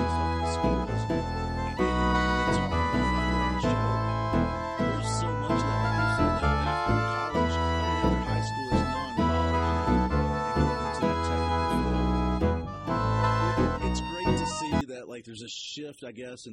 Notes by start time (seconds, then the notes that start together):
Already playing: E2 B3 E4 G#4 B4 G#5
0.42 B3 E4 G#4
0.63 B1 C3 E3 A3 B3 E4 G#4
0.86 A1 B3 C4 A4 A5
1.09 E1 C3 E3 A3 B3 C4 E4 A4
1.35 A4
1.57 C5
1.77 B1 B2 F#3 B3 D#4 F#4 B4 D#5 B5
2.14 B4 D#5 F#5
2.47 F#1 B2 D3 G#3 B3 D#4 E4 F#4
2.70 E2 D4 E4 G#4 B4 D5 B5
2.93 B1 B2 D3 G#3 B3 D4 E4 G#4
3.17 E5
3.41 D5
3.62 A1 C3 E3 A3 B3 C4 E4 A4 C5 A5
4.09 G#5
4.32 E1 C3 E3 A3 B3 C4 E4 A4
4.55 A5
4.77 A1 C3 E3 A3 B3 C4 E4 A4 E5
5.04 A4
5.26 B4
5.48 A1 C3 E3 A3 B3 C4 E4 A4 C5 A5
5.84 F5
5.91 G#5
5.98 F5
6.18 E1 D3 A3 B3 C4 D4 F4 A4 E5
6.39 D2 D4 F4 A4 D5 F5 G#5
6.65 F4 A4 D5
6.87 A1 D3 A3 D4 F4 A4 A5
7.32 E2 E3 A3 B3 E4 A4 B4 B5
7.82 E4 A4
8.02 B1 E3 A3 B3 C4 E4 A4
8.25 A1 C4 E4 A4 A5
8.71 E1 E3 A3 C4 E4 A4 E5
8.94 C5
9.16 E2 E3 A3 B3 E4 B4 B5
9.52 B3 E4 G#4
9.62 A5
9.86 B1 D3 A3 B3 E4 F4 A4
10.09 D2 A3 B3 D4 F4 A4 A5
10.32 A4
10.55 D2 D3 A3 B3 D4 F4 A4
10.67 B4
10.76 A4
10.80 D2
10.84 G#4
10.94 A4
11.01 E2 B2 E3 G#3 B3 E4 G#4 B4 G#5
11.49 E4 G#4 B4
11.70 B1 B2 E3 G#3 B3 E4 G#4
11.93 G#5
12.40 E2 B2 E3 G#3 B3 E4 G#4 B4
12.65 G1 D5
12.86 A1 C3 E3 A3 B3 C4 E4 A4 B4 C5 E5 A5
13.23 C5 E5 A5
13.56 E1 B2 F#3 B3 C4 D#4 F#4 A4 G#5
13.79 B1 B3 D#4 F#4 A#5
14.25 F#1 B2 F#3 B3 D#4 F#4 B4
14.51 D#5
14.71 E2 B2 E3 G#3 B3 E4 B4 E5 G#5